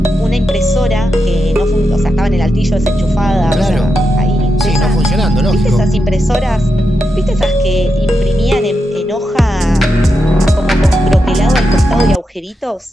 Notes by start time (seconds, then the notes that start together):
Already playing: D#1 D#3 F#3 A#3 C#4 F#4
0.05 D#5
0.49 C#5
1.13 A#4
1.56 G#4
2.43 D#1 C#3 G#3 F#4
2.86 D#5
3.52 D#5
3.96 F#5
4.61 G#5
4.75 G#5
5.05 G#5
6.35 D#5
7.01 D#5
7.43 C#5
8.09 A#4
8.52 G#4
9.38 D#1 D#3 F#3 A#3 C#4 F#4 G#5, kick
9.61 shaker
9.75 shaker
9.82 D#5, clap
10.04 kick, shaker
10.41 shaker
10.48 D#5, kick, shaker
10.70 clap
10.84 kick, cross-stick, shaker
10.92 F#5, shaker
11.13 kick
11.27 cross-stick
11.35 shaker
11.50 shaker
11.57 G#5, clap
11.72 G#5
11.78 kick, shaker
11.93 cross-stick
12.00 G#5